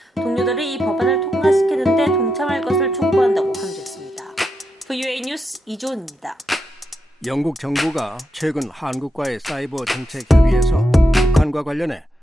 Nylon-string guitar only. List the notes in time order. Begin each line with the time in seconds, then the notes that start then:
0.17 E4
0.38 F#4
0.80 E4
1.01 F#4
1.33 E4
1.43 G4
1.85 E4
2.07 F#4
2.49 E4
2.70 F#4
3.02 E4
3.12 G4
10.31 E4
10.51 F#4
10.94 E4
11.15 F#4